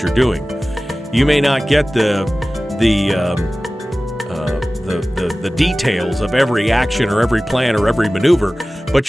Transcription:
Already playing: synth keys D3 A3 C4 E4, glass harmonica C4 A4 D5 E5, soft synth lead A4
0.07 marimba E4 A4 C5 D5, kick, low conga, shaker
0.22 kick, cross-stick, shaker
0.35 high conga, shaker
0.49 marimba E4 A4 C5 D5, high conga, shaker
0.62 kick, shaker
0.77 cross-stick, shaker
0.89 marimba E4 A4 C5 D5, cross-stick, high conga, low conga, shaker
1.05 shaker
1.13 synth keys D3 G3, glass harmonica D4 C5 G5, kick, low conga, shaker
1.19 synth keys C4 E4
1.32 shaker
1.44 cross-stick, high conga, shaker
1.60 marimba E4 G4 C5 D5, shaker
1.72 kick, shaker
1.87 shaker
1.99 marimba E4 G4 C5 D5, soft synth lead C5, cross-stick, shaker
2.15 soft synth lead B4, high conga, shaker
2.27 soft synth lead C5, kick, low conga, shaker
2.42 kick, cross-stick, shaker
2.54 marimba E4 G4 C5 D5, high conga, shaker
2.70 soft synth lead E5, high conga, shaker
2.82 soft synth lead D5, kick, shaker
2.98 shaker
3.06 synth keys A2 G3, glass harmonica G3 F#4 A4 B4, marimba F#4 G4 A4 B4, high conga, low conga, shaker
3.10 synth keys B2 A3 F#4, cross-stick
3.25 shaker
3.37 marimba F#4 G4 A4 B4, soft synth lead A4, kick, low conga, shaker
3.52 shaker
3.65 cross-stick, high conga, shaker
3.80 marimba F#4 G4 A4 B4, shaker
3.92 soft synth lead B4, kick, shaker
4.08 shaker
4.20 cross-stick, shaker
4.35 high conga, shaker
4.47 marimba F#4 G4 A4 B4, kick, low conga, shaker
4.62 kick, cross-stick, shaker
4.75 high conga, shaker
4.90 marimba F#4 G4 A4 B4, high conga, shaker
5.02 kick, shaker
5.17 marimba F#4 G4 A4 B4, cross-stick, shaker
5.29 cross-stick, high conga, low conga, shaker
5.45 shaker
5.54 synth keys E3 G3, glass harmonica E4 G4 D5 F#5, kick, low conga, shaker
5.58 synth keys D4 F#5, soft synth lead G4
5.73 soft synth lead G4, shaker
5.85 cross-stick, high conga, shaker
6.00 marimba E4 F#4 G4 D5, shaker
6.12 soft synth lead D5, kick, shaker
6.28 shaker
6.40 marimba E4 F#4 G4 D5, cross-stick, shaker
6.55 high conga, shaker
6.67 soft synth lead B4, kick, low conga, shaker
6.82 kick, cross-stick, shaker
6.95 marimba E4 F#4 G4 D5, high conga, shaker
7.10 soft synth lead E5, high conga, shaker
7.22 kick, shaker
7.38 shaker
7.50 marimba E4 F#4 G4 D5, soft synth lead D5, cross-stick, high conga, low conga, shaker
7.65 soft synth lead E5, shaker
7.74 synth keys D#3 C4, glass harmonica C4 A4 E5, marimba E4 A4 C5 D5, kick, low conga, shaker
7.79 synth keys E3 D4 A4
7.92 shaker
8.04 cross-stick, high conga, shaker
8.20 marimba E4 A4 C5 D5, shaker
8.32 kick, shaker
8.48 shaker
8.60 cross-stick, shaker
8.75 high conga, shaker
8.87 marimba E4 A4 C5 D5, kick, low conga, shaker

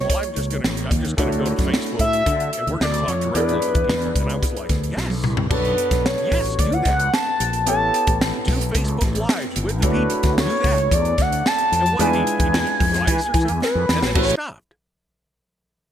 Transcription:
Already playing: grand piano A#3 D#4 F4 G4 C#5, analog synth lead C#5
0.10 kick, closed hi-hat
0.23 closed hi-hat
0.36 fretless electric bass C#2, closed hi-hat
0.50 closed hi-hat
0.64 fretless electric bass A1, snare
0.77 closed hi-hat
0.91 fretless electric bass D#2, kick, closed hi-hat
1.05 closed hi-hat
1.17 fretless electric bass D2, grand piano A3 D4 E4 F#4 C#5, kick, closed hi-hat
1.32 closed hi-hat
1.46 closed hi-hat
1.59 fretless electric bass F#2, kick, snare, closed hi-hat
1.74 snare
1.86 closed hi-hat
1.99 fretless electric bass A2, analog synth lead E5, kick, closed hi-hat
2.13 closed hi-hat
2.26 fretless electric bass D3, kick, closed hi-hat
2.40 closed hi-hat
2.53 analog synth lead E5, closed hi-hat
2.67 fretless electric bass D2, closed hi-hat
2.80 fretless electric bass D2, analog synth lead D5, snare
2.94 closed hi-hat
3.08 fretless electric bass F2, analog synth lead C#5, closed hi-hat
3.21 closed hi-hat
3.34 fretless electric bass E2, grand piano B3 D4 E4 G#4 D5, analog synth lead B4, closed hi-hat
3.49 closed hi-hat
3.62 closed hi-hat
3.75 fretless electric bass E2, kick, closed hi-hat
3.88 fretless electric bass E2, snare
4.02 closed hi-hat
4.15 fretless electric bass C#2, kick, closed hi-hat
4.29 closed hi-hat
4.43 kick, closed hi-hat
4.57 closed hi-hat
4.69 fretless electric bass D2, kick, snare, closed hi-hat
4.84 closed hi-hat
4.97 fretless electric bass B1, snare
5.10 high tom
5.24 fretless electric bass C2, mid tom
5.37 floor tom
5.50 fretless electric bass B1, grand piano B3 D4 F#4 A4 C#5, analog synth lead B4, kick, crash
5.65 closed hi-hat
5.78 closed hi-hat
5.91 fretless electric bass B1, kick, snare, closed hi-hat
6.06 analog synth lead C#5, snare
6.18 closed hi-hat
6.32 fretless electric bass A1, kick, open hi-hat
6.45 closed hi-hat
6.59 fretless electric bass D2, analog synth lead D5, kick, closed hi-hat
6.72 analog synth lead F#5, closed hi-hat
6.85 fretless electric bass C#2, analog synth lead F#5, kick, snare, closed hi-hat
7.00 closed hi-hat
7.13 analog synth lead A5, snare
7.40 fretless electric bass A#1, closed hi-hat
7.53 closed hi-hat
7.66 fretless electric bass A1, grand piano B3 E4 G4 A4 C#5, analog synth lead A5, closed hi-hat
7.94 closed hi-hat
8.07 fretless electric bass A1, kick, closed hi-hat
8.21 snare
8.48 fretless electric bass B1, kick, open hi-hat
8.61 closed hi-hat
8.75 fretless electric bass C#2, kick, closed hi-hat
8.88 closed hi-hat
9.01 fretless electric bass A1, kick, snare, closed hi-hat
9.15 closed hi-hat
9.29 snare
9.42 closed hi-hat
9.56 fretless electric bass G1, closed hi-hat
9.69 closed hi-hat
9.82 fretless electric bass D2, grand piano A3 D4 E4 F#4 C#5, analog synth lead B4, kick, closed hi-hat
10.10 closed hi-hat
10.23 fretless electric bass D2, kick, snare, closed hi-hat
10.38 analog synth lead C#5, snare
10.50 closed hi-hat
10.64 fretless electric bass C#2, kick, open hi-hat
10.78 closed hi-hat
10.91 fretless electric bass E2, analog synth lead D5, kick, closed hi-hat
11.05 closed hi-hat
11.18 fretless electric bass D2, analog synth lead F#5, kick, snare, closed hi-hat
11.32 closed hi-hat
11.46 analog synth lead A5, snare
11.58 closed hi-hat
11.72 fretless electric bass F2, analog synth lead A5, closed hi-hat
11.86 closed hi-hat
11.99 fretless electric bass E2, grand piano G#3 D4 E4 F4 B4, analog synth lead G#5, closed hi-hat
12.13 closed hi-hat
12.27 closed hi-hat
12.40 fretless electric bass E2, kick, closed hi-hat
12.54 snare
12.67 closed hi-hat
12.80 fretless electric bass F2, kick, open hi-hat
12.94 snare, closed hi-hat
13.07 fretless electric bass E3, kick, closed hi-hat
13.21 closed hi-hat
13.34 fretless electric bass E3, kick, closed hi-hat
13.48 fretless electric bass E2, closed hi-hat
13.62 analog synth lead B4, snare
13.75 fretless electric bass F2
13.89 fretless electric bass E2, snare
14.02 fretless electric bass A#1, snare
14.15 fretless electric bass A1, grand piano A3 C#4 E4 F#4 B4, analog synth lead C#5, kick, crash
14.29 closed hi-hat

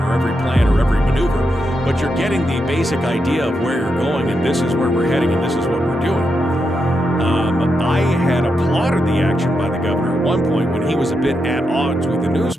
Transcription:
Already playing: synth drone F2 C3, synth texture A#3 A#4
0.56 ambient pad F3, impact
1.01 ambient pad A#4
1.42 ambient pad F5
1.60 ambient pad D#4
9.54 ambient pad C5

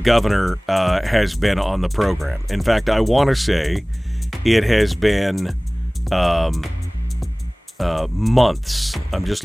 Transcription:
0.01 sub bass G1
0.18 shaker
0.29 kick, shaker
0.46 sub bass G1, shaker
0.76 shaker
0.87 sub bass G1, kick, shaker
1.05 shaker
1.33 sub bass G1, shaker
1.45 kick, shaker
1.62 shaker
1.74 sub bass G1
1.91 shaker
2.02 sub bass D2, kick, clap, shaker
2.20 shaker
2.31 sub bass F1
2.49 shaker
2.60 kick, shaker
2.77 sub bass G1, shaker
3.06 shaker
3.18 sub bass A#1, kick, shaker
3.35 shaker
3.64 sub bass A#1, shaker
3.76 kick, shaker
3.93 shaker
4.04 sub bass A#1
4.22 shaker
4.33 sub bass F2, kick, clap, shaker
4.51 shaker
4.62 sub bass A#1
4.80 shaker
4.91 kick, shaker
5.07 sub bass A#1, shaker
5.38 shaker
5.49 sub bass A#1, kick, shaker
5.67 shaker
5.94 sub bass A#1, shaker
6.07 kick, shaker
6.24 shaker
6.35 sub bass A#1
6.53 shaker
6.64 sub bass F2, kick, clap, shaker
6.82 shaker
6.93 sub bass A#1
7.11 shaker
7.22 kick, shaker
7.39 sub bass A#1, shaker
7.68 shaker
7.80 sub bass G1, kick, shaker
7.97 shaker
8.25 sub bass G1, shaker
8.38 kick, shaker
8.55 shaker
8.66 sub bass G1
8.84 shaker
8.95 sub bass D2, kick, clap, shaker
9.12 shaker
9.24 sub bass G1

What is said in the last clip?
governor uh, has been on the program. In fact, I want to say it has been um, uh, months. I'm just